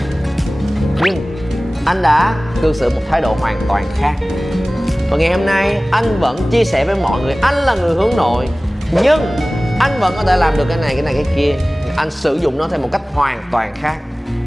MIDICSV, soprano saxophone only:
0, 0, Header, 1, 2, 480
1, 0, Start_track
1, 0, Tempo, 347826
1, 164, Time_signature, 3, 2, 24, 8
1, 16571, End_track
2, 0, Start_track
2, 0, Title_t, "Soprano saxophone"
2, 0, Program_c, 0, 64
2, 3545, Note_on_c, 0, 72, 73
2, 3679, Note_off_c, 0, 72, 0
2, 3847, Note_on_c, 0, 73, 83
2, 4313, Note_on_c, 0, 75, 84
2, 4333, Note_off_c, 0, 73, 0
2, 4487, Note_off_c, 0, 75, 0
2, 4510, Note_on_c, 0, 72, 99
2, 5405, Note_off_c, 0, 72, 0
2, 5490, Note_on_c, 0, 68, 65
2, 5619, Note_off_c, 0, 68, 0
2, 5808, Note_on_c, 0, 70, 70
2, 6391, Note_off_c, 0, 70, 0
2, 6453, Note_on_c, 0, 72, 84
2, 6772, Note_on_c, 0, 73, 94
2, 6793, Note_off_c, 0, 72, 0
2, 7251, Note_on_c, 0, 72, 83
2, 7272, Note_off_c, 0, 73, 0
2, 7441, Note_on_c, 0, 70, 97
2, 7462, Note_off_c, 0, 72, 0
2, 7712, Note_off_c, 0, 70, 0
2, 7771, Note_on_c, 0, 70, 85
2, 8627, Note_off_c, 0, 70, 0
2, 9191, Note_on_c, 0, 73, 82
2, 9602, Note_off_c, 0, 73, 0
2, 9650, Note_on_c, 0, 77, 90
2, 9836, Note_on_c, 0, 75, 82
2, 9857, Note_off_c, 0, 77, 0
2, 10138, Note_on_c, 0, 73, 85
2, 10159, Note_off_c, 0, 75, 0
2, 10758, Note_off_c, 0, 73, 0
2, 11051, Note_on_c, 0, 73, 76
2, 11489, Note_off_c, 0, 73, 0
2, 12483, Note_on_c, 0, 75, 88
2, 12684, Note_on_c, 0, 77, 96
2, 12705, Note_off_c, 0, 75, 0
2, 12967, Note_off_c, 0, 77, 0
2, 12975, Note_on_c, 0, 78, 102
2, 14109, Note_on_c, 0, 68, 88
2, 14130, Note_off_c, 0, 78, 0
2, 14398, Note_off_c, 0, 68, 0
2, 14406, Note_on_c, 0, 70, 86
2, 14970, Note_on_c, 0, 71, 58
2, 14991, Note_off_c, 0, 70, 0
2, 15053, Note_on_c, 0, 72, 84
2, 15074, Note_off_c, 0, 71, 0
2, 15533, Note_on_c, 0, 73, 91
2, 15554, Note_off_c, 0, 72, 0
2, 15840, Note_on_c, 0, 75, 91
2, 15861, Note_off_c, 0, 73, 0
2, 16571, Note_off_c, 0, 75, 0
2, 16571, End_track
0, 0, End_of_file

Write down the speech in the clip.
Nhưng anh đã cư xử một thái độ hoàn toàn khác. Và ngày hôm nay anh vẫn chia sẻ với mọi người anh là người hướng nội, nhưng anh vẫn có thể làm được cái này cái này, cái kia. Anh sử dụng nó theo một cách hoàn toàn khác.